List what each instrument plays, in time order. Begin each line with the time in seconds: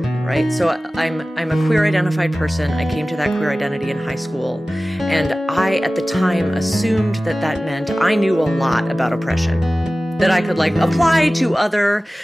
0.04 steel-string acoustic guitar B2
0.36 steel-string acoustic guitar D#4
0.62 muted steel-string acoustic guitar stroke
0.94 steel-string acoustic guitar B3
1.51 steel-string acoustic guitar D#3
1.77 muted steel-string acoustic guitar stroke
2.34 steel-string acoustic guitar E2
2.68 steel-string acoustic guitar B3
2.92 muted steel-string acoustic guitar stroke
3.26 steel-string acoustic guitar G#3
3.83 steel-string acoustic guitar E3
4.09 muted steel-string acoustic guitar stroke
4.68 steel-string acoustic guitar F#2
5.00 steel-string acoustic guitar C#4
5.25 muted steel-string acoustic guitar stroke
5.58 steel-string acoustic guitar A3
6.14 steel-string acoustic guitar F#3
6.40 steel-string acoustic guitar F#2
6.72 steel-string acoustic guitar G#2
6.97 steel-string acoustic guitar A2
7.30 steel-string acoustic guitar C#4
7.55 muted steel-string acoustic guitar stroke
7.88 steel-string acoustic guitar A3
8.46 steel-string acoustic guitar E3
8.72 muted steel-string acoustic guitar stroke
9.30 steel-string acoustic guitar E2
9.62 steel-string acoustic guitar B3
9.86 muted steel-string acoustic guitar stroke
10.19 steel-string acoustic guitar G#3
10.76 steel-string acoustic guitar E3
11.02 muted steel-string acoustic guitar stroke